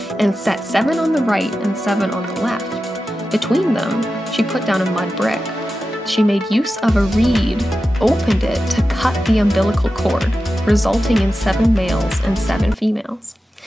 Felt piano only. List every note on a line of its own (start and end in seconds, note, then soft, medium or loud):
0.10 0.22 F#3 medium
0.10 0.22 E4 medium
0.10 0.22 B4 medium
0.10 0.22 E5 medium
0.45 0.57 F#3 loud
0.45 0.57 E4 medium
0.45 0.57 B4 medium
0.45 0.57 E5 loud
0.81 1.00 F#3 medium
0.81 1.00 E4 medium
0.81 1.00 B4 medium
0.81 1.00 E5 medium
1.17 1.36 F#3 medium
1.17 1.36 E4 medium
1.17 1.36 B4 medium
1.17 1.36 E5 medium
1.53 1.97 F#3 medium
1.53 1.97 E4 medium
1.53 1.97 B4 medium
1.53 1.97 D5 medium
2.00 2.12 F#3 medium
2.00 2.12 E4 medium
2.00 2.12 B4 medium
2.00 2.12 E5 medium
2.36 2.48 F#3 medium
2.36 2.48 E4 medium
2.36 2.48 B4 medium
2.36 2.48 E5 loud
2.72 2.91 F#3 medium
2.72 2.91 E4 medium
2.72 2.91 B4 medium
2.72 2.91 E5 loud
3.07 3.26 E3 medium
3.07 3.26 C#4 medium
3.07 3.26 A4 medium
3.07 3.26 E5 medium
3.43 3.88 E3 medium
3.43 3.88 C#4 medium
3.43 3.88 A4 medium
3.43 3.88 C#5 medium
3.91 4.01 E3 medium
3.91 4.01 C#4 medium
3.91 4.01 A4 medium
3.91 4.01 E5 medium
4.03 4.22 E3 medium
4.03 4.22 C#4 medium
4.03 4.22 A4 medium
4.03 4.22 E5 medium
4.38 4.83 E3 medium
4.38 4.83 C#4 medium
4.38 4.83 A4 medium
4.38 4.83 C#5 medium
4.86 4.96 E3 medium
4.86 4.96 C#4 medium
4.86 4.96 A4 medium
4.86 4.96 E5 medium
4.98 5.17 E3 medium
4.98 5.17 C#4 medium
4.98 5.17 A4 medium
4.98 5.17 E5 medium
5.34 5.44 E3 medium
5.34 5.44 C#4 medium
5.34 5.44 A4 medium
5.34 5.44 C#5 medium
5.46 5.65 E3 medium
5.46 5.65 C#4 medium
5.46 5.65 A4 medium
5.46 5.65 E5 medium
5.81 5.91 E3 medium
5.81 5.91 C#4 medium
5.81 5.91 A4 medium
5.81 5.91 C#5 medium
6.88 7.07 F#3 medium
6.88 7.07 E4 medium
6.88 7.07 B4 medium
6.88 7.07 E5 medium
7.24 7.69 F#3 medium
7.24 7.69 E4 medium
7.24 7.69 B4 medium
7.24 7.69 D5 medium
7.72 7.84 F#3 medium
7.72 7.84 E4 medium
7.72 7.84 B4 medium
7.72 7.84 E5 loud
8.07 8.19 F#3 medium
8.07 8.19 E4 medium
8.07 8.19 B4 medium
8.07 8.19 E5 loud
8.43 8.62 F#3 medium
8.43 8.62 E4 medium
8.43 8.62 B4 medium
8.43 8.62 E5 loud
8.79 8.98 F#3 medium
8.79 8.98 E4 medium
8.79 8.98 B4 medium
8.79 8.98 E5 medium
9.15 9.59 F#3 medium
9.15 9.59 E4 medium
9.15 9.59 B4 medium
9.15 9.59 D5 medium
9.62 9.74 F#3 medium
9.62 9.74 E4 medium
9.62 9.74 B4 medium
9.62 9.74 E5 loud
9.98 10.10 F#3 medium
9.98 10.10 E4 medium
9.98 10.10 B4 medium
9.98 10.10 E5 loud
10.34 10.53 F#3 medium
10.34 10.53 E4 medium
10.34 10.53 B4 medium
10.34 10.53 E5 loud
10.69 10.88 E3 medium
10.69 10.88 C#4 medium
10.69 10.88 A4 medium
10.69 10.88 E5 medium
11.05 11.50 E3 medium
11.05 11.50 C#4 medium
11.05 11.50 A4 medium
11.05 11.50 C#5 medium
11.53 11.65 E3 medium
11.53 11.65 C#4 medium
11.53 11.65 A4 medium
11.53 11.65 E5 loud
11.88 12.00 E3 loud
11.88 12.00 C#4 medium
11.88 12.00 A4 medium
11.88 12.00 E5 loud
12.24 12.43 E3 medium
12.24 12.43 C#4 medium
12.24 12.43 A4 medium
12.24 12.43 E5 loud
12.60 12.74 F#3 medium
12.60 12.74 D4 medium
12.60 12.74 A4 medium
12.60 12.74 E5 medium